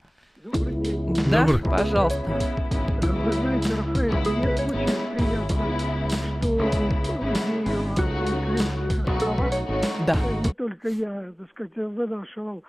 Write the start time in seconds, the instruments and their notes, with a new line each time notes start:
0.54 fingered electric bass C#2, string section C#3 G#3 B3 E4, clean electric guitar E4, kick, closed hi-hat
0.85 closed hi-hat
1.15 snare, closed hi-hat
1.48 closed hi-hat
1.64 fingered electric bass C#2, string section C#3 G#3 B3 E4, kick
1.78 clean electric guitar G#4, closed hi-hat
1.95 clean electric guitar B4, kick
2.10 clean electric guitar C#5, closed hi-hat
2.26 fingered electric bass G#1, string section C#3 G#3 B3 E4
2.40 kick, closed hi-hat
2.57 kick
2.71 fingered electric bass G#1, string section C#3 G#3 B3 E4, kick, closed hi-hat
2.88 kick
3.02 fingered electric bass C#2, string section C#3 G#3 B3 E4, clean electric guitar E4, kick, closed hi-hat
3.32 closed hi-hat
3.62 snare, closed hi-hat, tambourine
3.95 kick, closed hi-hat
4.10 fingered electric bass C#2, string section C#3 G#3 B3 E4, kick
4.25 clean electric guitar G#4, closed hi-hat
4.43 clean electric guitar B4, kick
4.57 clean electric guitar C#5, closed hi-hat
4.73 fingered electric bass G#1, string section C#3 G#3 B3 E4
4.87 snare, closed hi-hat, tambourine
5.18 fingered electric bass G#1, string section C#3 G#3 B3 E4, kick, open hi-hat
5.49 fingered electric bass C#2, string section C#3 G#3 B3 E4, kick, closed hi-hat
5.79 closed hi-hat
6.10 snare, closed hi-hat, tambourine
6.42 kick, closed hi-hat
6.58 fingered electric bass C#2, string section C#3 G#3 B3 E4
6.72 kick, closed hi-hat
6.91 kick
7.04 closed hi-hat
7.21 fingered electric bass G#1, string section C#3 G#3 B3 E4
7.35 snare, closed hi-hat, tambourine
7.65 fingered electric bass G#1, string section C#3 G#3 B3 E4, open hi-hat
7.96 fingered electric bass C#2, string section C#3 A3 D#4 F#4, clean electric guitar F#4, kick, closed hi-hat
8.27 closed hi-hat
8.57 snare, closed hi-hat, tambourine
8.90 kick, closed hi-hat
9.07 fingered electric bass B1, string section C#3 A3 D#4 F#4, kick
9.20 clean electric guitar A4, closed hi-hat
9.38 clean electric guitar B4, kick
9.52 clean electric guitar C#5, closed hi-hat
9.67 fingered electric bass G#1, string section C#3 A3 D#4 F#4
9.83 snare, closed hi-hat, tambourine
10.14 fingered electric bass G#1, string section C#3 A3 D#4 F#4, kick, open hi-hat
10.43 fingered electric bass C#2, string section C#3 A3 B3 F#4, kick, closed hi-hat